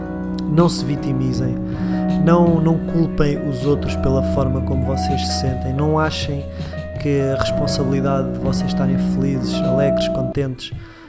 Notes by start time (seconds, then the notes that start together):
Already playing: B1 F#3 C#4 D#4 C#5
0.01 B4
0.78 B1
0.82 F#3
0.87 C#4
0.92 D#4
0.97 C#5
1.74 B1
1.79 F#3
1.83 C#4
1.89 D#4
1.93 D#5
2.88 C#5
3.36 D#5
3.69 E2
3.74 F#3
3.78 D#4
3.83 G#4 E5
4.85 F#5
5.29 D#5
5.77 C#5
6.73 D#5
7.19 E5
7.48 B1
7.53 F#3 D#4
7.62 G#4
7.66 C#5
8.41 B1
8.47 F#3 D#4
8.56 G#4
8.60 D#5
9.34 B1
9.39 G#3
9.43 D#4
9.48 G#4
9.53 E5